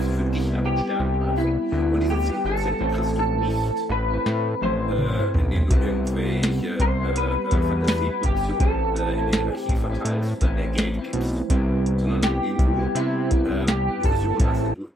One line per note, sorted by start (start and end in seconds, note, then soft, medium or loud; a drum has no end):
0.00 0.81 C2 medium
0.00 0.49 C3 medium
0.00 0.50 G3 medium
0.00 2.76 G3 medium
0.00 0.49 B3 medium
0.00 2.77 C4 medium
0.00 0.47 E4 medium
0.00 2.78 E4 medium
0.00 2.78 B4 medium
0.48 1.23 G3 soft
0.48 1.22 B3 soft
0.48 1.21 E4 medium
0.66 1.39 G4 medium
1.00 1.58 C2 medium
1.21 1.71 G3 soft
1.21 1.72 B3 soft
1.21 1.72 E4 medium
1.38 2.11 E4 medium
1.71 2.30 D2 medium
1.71 2.30 C3 medium
1.71 2.30 G3 medium
1.71 2.30 B3 medium
1.71 2.28 E4 medium
2.10 2.46 G4 medium
2.29 2.80 G3 soft
2.29 2.81 B3 soft
2.29 2.80 E4 soft
2.45 2.74 G1 medium
2.45 3.14 A4 medium
2.79 3.71 A1 medium
2.79 3.38 A2 medium
2.79 3.39 E3 medium
2.79 5.66 A3 medium
2.79 5.66 C4 medium
2.79 3.39 C4 medium
2.79 3.37 E4 medium
2.79 5.67 E4 soft
2.84 5.68 A4 medium
3.19 3.91 A4 medium
3.38 4.14 E3 soft
3.38 4.12 C4 soft
3.38 4.10 E4 soft
3.89 4.18 A1 loud
3.89 4.63 B4 medium
4.10 4.61 E3 soft
4.10 4.62 C4 soft
4.10 4.61 E4 soft
4.26 4.55 A2 loud
4.26 snare soft
4.61 5.20 A1 medium
4.61 5.19 A2 medium
4.61 5.20 E3 medium
4.61 5.20 C4 medium
4.61 5.18 E4 medium
4.61 5.31 C5 loud
4.61 high tom medium
4.98 mid tom medium
5.19 5.71 E3 soft
5.19 5.71 C4 soft
5.19 5.70 E4 medium
5.19 mid tom medium
5.34 5.64 B1 medium
5.34 floor tom medium
5.56 floor tom loud
5.68 6.61 C2 medium
5.68 6.29 C3 medium
5.68 8.55 G3 medium
5.68 6.29 G3 medium
5.68 6.29 B3 medium
5.68 8.56 C4 medium
5.68 8.57 E4 medium
5.68 kick loud
5.68 closed hi-hat medium
5.73 6.27 E4 medium
5.73 8.58 G4 medium
6.07 closed hi-hat medium
6.28 7.03 G3 soft
6.28 7.01 B3 soft
6.28 7.00 E4 medium
6.43 snare loud
6.43 closed hi-hat medium
6.80 7.37 C2 medium
6.80 7.14 C5 loud
6.80 kick medium
6.80 closed hi-hat medium
7.00 7.51 G3 soft
7.00 7.52 B3 soft
7.00 7.51 E4 soft
7.16 7.88 B4 loud
7.16 closed hi-hat medium
7.51 8.10 E2 loud
7.51 8.09 C3 medium
7.51 8.10 G3 medium
7.51 8.10 B3 medium
7.51 8.08 E4 medium
7.51 kick medium
7.51 closed hi-hat medium
7.88 8.25 B4 medium
7.88 snare loud
7.88 closed hi-hat medium
8.09 8.60 G3 soft
8.09 8.61 B3 soft
8.09 8.60 E4 soft
8.23 8.53 G1 medium
8.23 8.61 G4 medium
8.23 kick medium
8.23 closed hi-hat medium
8.59 9.50 A1 loud
8.59 9.18 A2 medium
8.59 9.19 E3 medium
8.59 11.09 A3 medium
8.59 11.10 C4 medium
8.59 9.18 C4 medium
8.59 11.11 E4 soft
8.59 9.16 E4 medium
8.59 9.55 A4 medium
8.59 kick loud
8.59 closed hi-hat medium
8.64 8.70 B4 soft
8.70 11.15 C5 medium
8.96 closed hi-hat medium
9.18 9.93 E3 soft
9.18 9.92 C4 soft
9.18 9.90 E4 soft
9.33 snare loud
9.33 closed hi-hat medium
9.55 10.01 G4 medium
9.69 9.98 A1 medium
9.69 kick medium
9.69 closed hi-hat medium
9.90 10.41 E3 soft
9.90 10.42 C4 medium
9.90 10.41 E4 medium
10.05 10.34 A2 loud
10.05 closed hi-hat medium
10.40 10.99 A1 medium
10.40 10.99 A2 medium
10.40 11.00 E3 medium
10.40 11.00 C4 medium
10.40 10.98 E4 medium
10.40 kick medium
10.40 closed hi-hat medium
10.78 snare loud
10.78 closed hi-hat medium
10.99 11.50 E3 soft
10.99 11.51 C4 soft
10.99 11.50 E4 soft
11.13 11.43 B1 medium
11.13 11.50 A3 medium
11.13 11.49 C4 soft
11.13 11.51 E4 medium
11.13 11.51 C5 medium
11.13 closed hi-hat medium
11.48 12.40 C2 loud
11.48 12.08 C3 medium
11.48 14.35 G3 medium
11.48 12.08 G3 medium
11.48 12.08 B3 medium
11.48 14.36 C4 medium
11.48 14.37 E4 medium
11.48 kick loud
11.48 closed hi-hat loud
11.52 12.06 E4 medium
11.52 14.38 B4 medium
11.86 closed hi-hat medium
12.07 12.82 G3 soft
12.07 12.80 B3 soft
12.07 12.79 E4 medium
12.23 12.98 G4 medium
12.23 snare loud
12.23 closed hi-hat medium
12.59 12.88 C2 loud
12.59 kick medium
12.59 closed hi-hat medium
12.79 13.30 G3 soft
12.79 13.31 B3 soft
12.79 13.31 E4 medium
12.95 13.33 C3 loud
12.95 13.70 E4 medium
12.95 closed hi-hat loud
13.30 13.89 C2 medium
13.30 13.89 C3 medium
13.30 13.89 G3 medium
13.30 13.89 B3 medium
13.30 13.87 E4 medium
13.30 kick medium
13.30 closed hi-hat medium
13.68 14.05 G4 medium
13.68 snare loud
13.68 closed hi-hat medium
13.88 14.40 G3 soft
13.88 14.40 B3 soft
13.88 14.39 E4 medium
14.03 14.33 G1 medium
14.03 14.75 A4 medium
14.03 kick medium
14.03 closed hi-hat medium
14.38 14.75 A1 loud
14.38 14.75 A2 medium
14.38 14.75 E3 medium
14.38 14.75 A3 medium
14.38 14.75 C4 soft
14.38 14.75 C4 medium
14.38 14.75 E4 medium
14.38 14.75 E5 medium
14.38 kick loud
14.38 closed hi-hat medium
14.43 14.75 C5 medium